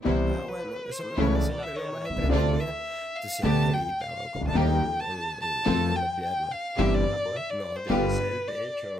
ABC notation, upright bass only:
X:1
M:4/4
L:1/16
Q:1/4=107
K:C
V:1 name="Upright bass" clef=bass
C,,3/2 z6 z/2 ^C,,3/2 z4 z B,,,/2 =C,,/2 ^C,,/2 | D,,3/2 z6 z/2 D,,3/2 z4 z C,,/2 _D,,/2 =D,,/2 | _E,,3/2 z6 z/2 F,,3/2 z6 z/2 | G,,,3/2 z6 z/2 G,,,3/2 z6 z/2 |]